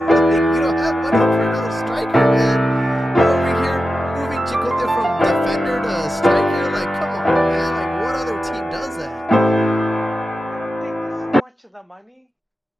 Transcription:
Already playing: E2 E3 E4 G4 B4 D5
0.08 E2 E3 E4 G#4 B4 D5
1.12 A1 A2 E4 G4 A4 B4
1.20 C5
2.14 C2 C3 E4 A4 A#4 D5
3.15 F1 F2 F4 A4 C5
3.19 E5
4.36 E6
4.54 D6
4.71 C6
4.88 A5
5.04 F5
5.19 G1 G2 E4 G4 C5 D5
5.28 E5
6.23 G1 G2 F4 G4 B4 D5
7.25 E2 E3 E4 G4 B4 C5
7.35 D5
9.29 A1 A2 E4 G4 A4
9.33 C5
11.33 D2 D3 D4 F#4 A4 C5

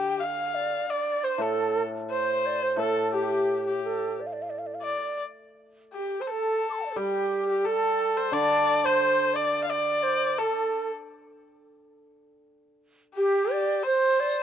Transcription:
Already playing: D3 G4 G5
0.20 F5
0.55 D5
0.89 D5
1.24 C5
1.34 C5
1.38 A2 A4
2.10 C5
2.46 D5
2.63 C5
2.77 A2 A4
3.13 G4
3.66 G4
3.84 A4
4.20 D5
4.27 F5
4.33 D5
4.42 F5
4.50 D5
4.59 F5
4.67 D5
4.74 F5
4.82 D5
5.93 G4
6.20 C5
6.27 A4
6.70 C6 D6
6.76 G5 A5
6.82 D5 F5
6.91 A4 C5
6.96 G3 G4
7.49 G4
7.65 A4
8.17 C5
8.32 D3 D5
8.85 C5
9.34 D5
9.64 F5
9.69 D5
10.03 C5
10.38 A4
13.15 G4
13.52 D5
13.84 C5
14.20 D5

